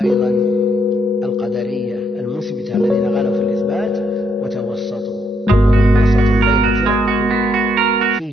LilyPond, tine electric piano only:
\new Staff \with { instrumentName = "Tine electric piano" } { \time 6/8 \key gis \dorian \tempo 4. = 44 <gis fis' ais' b'>2. | <gis fis' ais' b' cis''>2. | <gis b fis' ais'>2. | }